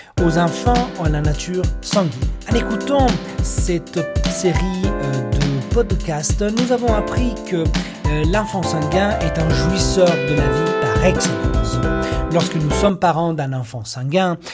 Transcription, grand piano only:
0.17 G3 C4 E4 B4
2.50 G3 C4 E4 B4
3.97 D5
4.27 E5
4.45 G5
4.55 B5
4.83 G#3 D4 F4 C5
6.87 A3 D4 F4 C5
8.05 B5
8.34 A5
8.63 A3 D4 F4 C5 G5
8.93 D5 F5 G5
9.12 C5 E5 F5
9.21 D5
9.41 G4 C5
9.50 G3 C4 E4 B4
10.37 G3 C4 E4 B4
11.15 G3 C4 E4 B4
11.83 G3 C4 E4 B4
12.70 G3 C4 E4 A4

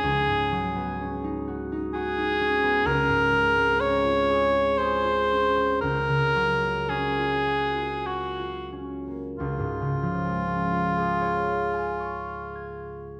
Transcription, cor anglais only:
Already playing: G#4
1.94 G#4
2.86 A#4
3.81 C#5
4.78 C5
5.81 A#4
6.89 G#4
8.07 F#4
9.38 F4

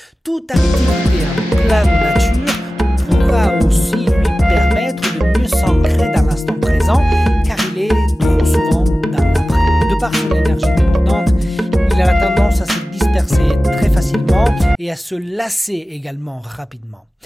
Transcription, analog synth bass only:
0.56 C#2
1.06 C2
1.52 C#2
2.16 C2
2.80 C2
3.11 C#2
3.61 G#1
4.08 C#2
4.39 C#2
5.21 C2
5.53 C#2
5.67 D#2
6.16 C#2
6.63 D#2
7.27 C#2
7.90 C#2
8.22 D#2
8.72 A#1
9.18 F2
9.50 D#2
10.31 C#2
10.63 C2
10.77 C#2
11.27 C2
11.73 C#2
12.37 C2
13.01 C2
13.33 C#2
13.82 G#1
14.29 C#2
14.60 C#2

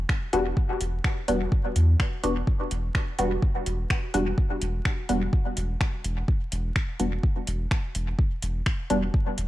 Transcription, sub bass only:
0.33 E1
0.81 E1
1.28 E1
1.76 E2
2.23 E1
2.71 E1
3.19 E1
3.66 E1
4.14 E1
4.62 E1
5.09 E1
5.57 E1
6.04 E1
6.52 E1
7.00 E1
7.47 E1
7.95 E1
8.43 E1
8.90 E1
9.38 E1

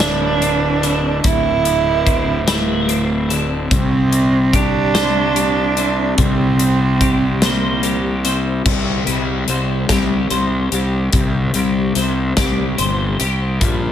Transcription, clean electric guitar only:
Already playing: D2 C4
0.00 E4
0.41 C4
0.82 D3
1.23 D2
2.06 C4
2.47 E4
2.88 C4
3.29 D3
3.70 C3
4.53 G4
4.94 C5
5.36 G4
5.77 C4
6.18 C3
7.01 G4
7.42 C5
7.83 G4
8.25 C4
8.65 C3
9.06 G3
9.48 C4
9.89 G4
10.30 C5
10.72 G4
11.13 C3
11.55 G3
11.96 C4
12.37 G4
12.78 C5
13.20 G4
13.61 G2

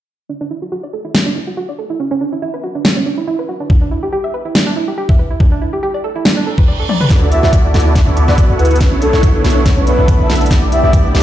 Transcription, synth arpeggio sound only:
0.29 D4
0.41 D4
0.51 E4
0.62 F#4
0.72 F#4
0.83 D5
0.93 A4
1.05 E4
1.15 D4
1.26 D4
1.36 E4
1.47 F#4
1.57 F#4
1.69 D5
1.79 A4
1.90 E4
2.00 C#4
2.11 C#4
2.21 D4
2.32 E4
2.42 E4
2.54 B4
2.63 F#4
2.75 D4
2.85 C#4
2.96 C#4
3.06 D4
3.18 E4
3.28 E4
3.39 B4
3.49 F#4
3.60 D4
3.70 D4
3.81 D4
3.91 E4
4.03 G4
4.13 G4
4.24 E5
4.34 B4
4.45 E4
4.55 D4
4.67 D4
4.76 E4
4.88 G4
4.98 G4
5.09 E5
5.19 B4
5.30 E4
5.40 D4
5.52 D4
5.61 E4
5.73 G4
5.83 G4
5.94 D5
6.04 A4
6.15 E4
6.25 D4
6.37 D4
6.47 A4
6.58 B4
6.68 D5
6.79 A4
6.89 D5
7.01 B4
7.10 D4
7.22 D4
7.32 E4
7.43 F#4
7.53 F#4
7.64 D5
7.74 A4
7.86 E4
7.96 D4
8.07 D4
8.17 E4
8.28 F#4
8.38 F#4
8.50 D5
8.59 A4
8.71 E4
8.81 C#4
8.92 C#4
9.02 D4
9.13 E4
9.23 E4
9.34 B4
9.44 F#4
9.56 D4
9.66 C#4
9.77 C#4
9.87 D4
9.98 E4
10.08 E4
10.20 B4
10.29 F#4
10.41 D4
10.51 D4
10.62 D4
10.72 E4
10.84 G4
10.93 G4
11.05 E5
11.15 B4

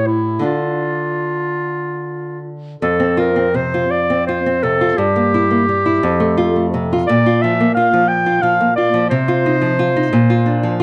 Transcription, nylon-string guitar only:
Already playing: A2 E4 G4
0.39 D3 D4 F4
2.82 F2
3.00 C4
3.17 F4
3.36 C4
3.54 C3
3.74 F4
4.10 C4
4.28 F4
4.46 C4
4.63 C3
4.81 F4
4.98 G2
5.16 A#3
5.34 E4
5.51 A#3
5.69 G3
5.86 E4
6.03 F2
6.20 A3
6.37 F4
6.56 A3
6.74 C3
6.93 F4
7.09 A#2
7.26 F4
7.44 F3
7.60 A#3
7.77 F4
7.93 F3
8.26 F4
8.43 F3
8.61 A#3
8.78 F4
8.94 F3
9.11 C3
9.28 F4
9.46 D#4
9.62 F3
9.79 F4
9.96 D#4
10.13 A#2
10.30 F4
10.46 D4
10.63 F3

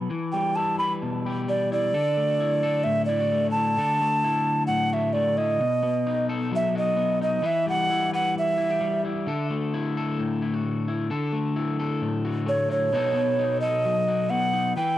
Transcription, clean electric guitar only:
Already playing: A4
0.10 E3, muted clean electric guitar stroke
0.33 G3
0.57 E4
0.80 B4
1.02 B2
1.26 G4
1.48 G3
1.72 E4
1.94 D3 A4
2.17 A3
2.40 E4
2.63 A4
2.85 A2
3.09 E4
3.20 F#4
3.32 A3
3.56 E4
3.77 D3 A4
4.01 A3
4.24 E4
4.68 A2
4.92 F#4
5.14 A3
5.38 E4
5.60 B2, muted clean electric guitar stroke
5.83 B3
6.07 D#4
6.29 A4
6.52 F#3
6.75 F#4
6.97 B3
7.21 D#4
7.42 E3 B4
7.66 G3
7.90 E4
8.13 B4
8.35 muted clean electric guitar stroke
8.58 E4
8.70 G4
8.81 G3
9.05 E4
9.27 D3 A4
9.50 A3
9.74 E4
9.97 A4
10.19 A2
10.42 E4
10.54 F#4
10.65 muted clean electric guitar stroke
10.88 E4
11.10 D3 A4
11.33 A3
11.56 E4
11.79 A4
12.02 A2
12.25 F#4
12.46 A3
12.69 E4
12.93 B2 B3 D#4 F#4 A4
13.14 B3
13.39 D#4
13.63 A4
13.85 F#3
14.08 F#4
14.30 B3
14.53 D#4
14.77 E3 B4

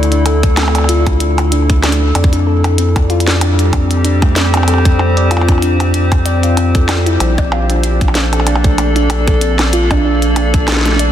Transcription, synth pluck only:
Already playing: D5
0.12 D4
0.26 A4
0.43 A4
0.57 C4
0.75 D5
0.89 F4
1.07 D4
1.20 D4
1.52 D4
1.83 D4
2.01 A3
2.15 D5
2.33 D4
2.47 A4
2.64 A4
2.78 C4
2.96 D5
3.10 F4
3.27 D4
3.41 D4
3.73 D4
4.05 D4
4.22 A3
4.36 D5
4.54 D4
4.68 A4
4.85 A4
4.99 C4
5.17 D5
5.31 F4
5.49 D4
5.62 D4
5.94 D4
6.26 D5
6.43 F4
6.57 C4
6.75 A4
6.89 D5
7.06 E4
7.20 C4
7.38 D5
7.52 F4
7.70 D4
7.84 D4
8.15 D4
8.33 A4
8.47 D4
8.64 A3
8.78 D5
8.96 D4
9.10 A4
9.27 A4
9.41 C4
9.59 D5
9.73 F4
9.91 D4
10.05 D4
10.36 D4
10.54 A4
10.68 D4
10.86 A3
10.99 D5

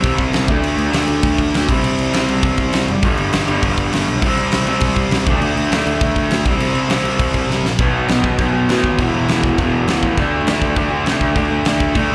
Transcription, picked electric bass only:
0.04 C2
0.18 C2
0.33 C2
0.48 D2
0.62 D2
0.77 D2
0.94 D2
1.08 D2
1.23 D2
1.38 D2
1.54 D2
1.68 C2
1.84 C2
1.99 C2
2.14 C2
2.28 C2
2.43 C2
2.58 C2
2.73 C2
2.88 F#1
3.03 G1
3.18 G1
3.33 G1
3.47 G1
3.63 G1
3.78 G1
3.93 G1
4.08 B1
4.22 C2
4.38 C2
4.52 C2
4.66 C2
4.82 C2
4.96 C2
5.11 C2
5.26 D2
5.41 D2
5.56 D2
5.71 D2
5.86 D2
6.01 D2
6.16 D2
6.30 D2
6.46 C2
6.60 C2
6.74 C2
6.89 C2
7.03 C2
7.19 C2
7.34 C2
7.49 C2
7.63 A#1
7.79 B1
8.09 B1
8.24 B1
8.38 B1
8.54 B1
8.69 A2
8.83 D#2
8.99 E1
9.14 E1
9.28 E1
9.58 E1
9.72 E1
9.87 D2
10.03 A1
10.18 D2
10.47 D2
10.62 D2
10.76 D2
10.91 D2
11.07 C3
11.21 D2
11.36 D2
11.51 D2
11.65 D2
11.95 D2
12.11 D2

